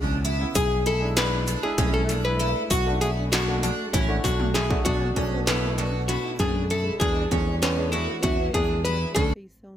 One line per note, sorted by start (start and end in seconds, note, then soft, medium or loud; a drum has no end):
0.00 0.44 C#2 medium
0.00 0.35 B2 medium
0.00 0.35 B3 medium
0.00 0.35 C#4 medium
0.00 0.16 D4 medium
0.00 0.29 E4 medium
0.25 0.47 E4 medium
0.25 closed hi-hat medium
0.39 0.55 C#3 medium
0.39 0.56 B3 medium
0.39 0.56 E4 medium
0.55 1.55 B1 medium
0.55 0.77 G#4 medium
0.55 0.84 G#4 loud
0.55 kick loud
0.55 closed hi-hat medium
0.55 shaker medium
0.86 1.08 E4 medium
0.86 1.15 A4 medium
0.86 closed hi-hat medium
1.00 1.57 G#3 medium
1.00 1.58 D4 medium
1.00 1.58 E4 medium
1.16 1.39 D4 medium
1.16 1.63 B4 loud
1.16 snare loud
1.16 closed hi-hat medium
1.47 1.70 D4 medium
1.47 closed hi-hat medium
1.47 shaker soft
1.62 2.19 G#3 medium
1.62 2.20 D4 medium
1.62 2.20 E4 medium
1.62 1.93 G#4 medium
1.78 2.53 B1 medium
1.78 2.00 C#4 medium
1.78 kick loud
1.78 snare soft
1.78 closed hi-hat medium
1.78 shaker soft
1.94 2.24 A4 loud
2.09 2.31 D4 medium
2.09 snare soft
2.09 closed hi-hat medium
2.09 shaker soft
2.25 2.71 G#3 medium
2.25 2.71 D4 medium
2.25 2.71 E4 medium
2.25 2.70 B4 medium
2.39 2.62 E4 medium
2.39 closed hi-hat medium
2.70 3.70 B1 medium
2.70 2.92 F#4 medium
2.70 3.01 F#4 loud
2.70 kick loud
2.70 closed hi-hat medium
2.70 shaker medium
2.86 3.42 A3 medium
2.86 3.43 D4 medium
2.86 3.43 F#4 medium
3.01 3.23 E4 medium
3.01 3.09 G#4 medium
3.01 closed hi-hat medium
3.01 shaker soft
3.32 3.54 D4 medium
3.32 4.20 F#4 medium
3.32 snare loud
3.32 closed hi-hat medium
3.47 4.04 A3 medium
3.47 4.04 D4 medium
3.47 4.05 F#4 medium
3.63 3.85 D4 medium
3.63 snare soft
3.63 closed hi-hat medium
3.63 shaker soft
3.93 4.19 A1 medium
3.93 4.16 C#4 medium
3.93 4.25 E4 medium
3.93 kick loud
3.93 closed hi-hat medium
3.93 shaker soft
4.08 4.65 A3 medium
4.08 4.65 D4 medium
4.08 4.66 F#4 medium
4.24 4.74 B1 medium
4.24 4.46 D4 medium
4.24 4.54 F#4 medium
4.24 kick medium
4.24 snare soft
4.24 closed hi-hat medium
4.24 shaker soft
4.40 high tom medium
4.54 4.77 E4 medium
4.54 4.84 G#4 medium
4.54 snare medium
4.54 closed hi-hat medium
4.69 4.84 A3 medium
4.69 4.85 D4 medium
4.69 4.86 F#4 medium
4.69 kick loud
4.85 5.11 B1 medium
4.85 5.14 B2 medium
4.85 5.14 A3 medium
4.85 5.07 D4 medium
4.85 5.14 D4 medium
4.85 5.49 F#4 medium
4.85 kick loud
4.85 closed hi-hat medium
5.16 6.16 B1 medium
5.16 5.45 B2 medium
5.16 5.45 A3 medium
5.16 5.38 C#4 medium
5.16 5.45 D4 medium
5.16 kick medium
5.16 closed hi-hat soft
5.47 5.75 B2 medium
5.47 5.76 A3 medium
5.47 6.11 B3 medium
5.47 5.69 B3 medium
5.47 5.76 E4 medium
5.47 snare loud
5.47 closed hi-hat medium
5.78 6.91 B2 medium
5.78 6.91 A3 medium
5.78 6.92 D4 medium
5.78 6.00 F#4 medium
5.78 snare soft
5.78 closed hi-hat medium
6.08 6.31 E4 medium
6.08 6.39 F#4 medium
6.08 snare soft
6.08 closed hi-hat medium
6.39 6.89 F#2 medium
6.39 6.62 D4 medium
6.39 6.70 G#4 medium
6.39 kick medium
6.39 closed hi-hat soft
6.70 6.92 E4 medium
6.70 6.99 A4 medium
6.70 closed hi-hat soft
7.00 7.26 E2 medium
7.00 7.72 E3 medium
7.00 7.23 D4 medium
7.00 7.72 D4 medium
7.00 7.58 G#4 loud
7.00 7.72 G#4 medium
7.00 kick medium
7.00 closed hi-hat medium
7.31 8.06 E2 medium
7.31 7.54 C#4 medium
7.31 kick medium
7.31 closed hi-hat soft
7.62 7.84 B3 medium
7.62 7.91 C#4 medium
7.62 snare medium
7.62 closed hi-hat medium
7.77 8.48 E3 medium
7.77 8.48 D4 medium
7.77 8.49 G#4 medium
7.92 8.21 E4 medium
7.92 8.15 F#4 medium
7.92 closed hi-hat soft
8.23 8.49 E2 medium
8.23 8.46 E4 medium
8.23 8.54 F#4 medium
8.23 kick loud
8.23 closed hi-hat medium
8.53 9.04 E2 medium
8.53 9.11 E3 medium
8.53 9.11 D4 medium
8.53 8.77 D4 medium
8.53 8.84 G#4 medium
8.53 9.12 G#4 medium
8.53 kick medium
8.53 closed hi-hat medium
8.85 9.08 E4 medium
8.85 9.14 B4 medium
8.85 closed hi-hat soft
9.15 9.34 D2 medium
9.15 9.34 D3 medium
9.15 9.34 A3 medium
9.15 9.34 C#4 medium
9.15 9.34 D4 medium
9.15 9.34 A4 loud
9.15 kick loud
9.15 closed hi-hat medium